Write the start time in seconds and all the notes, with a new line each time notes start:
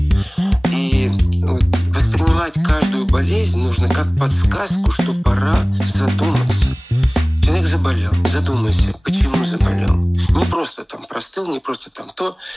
0.11 G2, kick, closed hi-hat
0.26 muted fretless electric bass stroke
0.38 G3, closed hi-hat
0.52 kick
0.64 F3, snare, closed hi-hat
0.92 G2, kick, open hi-hat
1.19 F2, kick, closed hi-hat
1.47 closed hi-hat
1.61 F2, kick
1.73 snare, closed hi-hat
2.00 A2, kick, open hi-hat
2.15 F2
2.27 F2, kick, closed hi-hat
2.42 muted fretless electric bass stroke
2.54 F3, closed hi-hat
2.69 kick
2.82 G3, snare, closed hi-hat
3.08 F2, kick, closed hi-hat
3.36 closed hi-hat
3.63 closed hi-hat
3.78 F2
3.90 snare, closed hi-hat
4.17 C#3, open hi-hat
4.31 F2
4.44 G2, kick, closed hi-hat
4.58 muted fretless electric bass stroke
4.70 G3, closed hi-hat
4.86 kick
4.99 F3, snare, closed hi-hat
5.26 G2, kick, open hi-hat
5.53 kick, snare
5.80 snare
5.94 G2
6.08 snare
6.22 snare
6.34 B2, snare
6.48 G2, snare
6.62 C2, kick, crash
6.90 C3, closed hi-hat
7.03 kick
7.16 D#2, snare, closed hi-hat
7.43 F2, kick, closed hi-hat
7.70 closed hi-hat
7.98 closed hi-hat
8.11 F2, snare
8.25 snare, closed hi-hat
8.52 A2, open hi-hat
8.68 F2
8.79 G2, kick, closed hi-hat
8.95 muted fretless electric bass stroke
9.06 G3, closed hi-hat
9.21 kick
9.34 F3, snare, closed hi-hat
9.61 G2, kick, open hi-hat
9.87 F2, kick, closed hi-hat
10.15 closed hi-hat
10.29 F2, kick
10.41 snare, closed hi-hat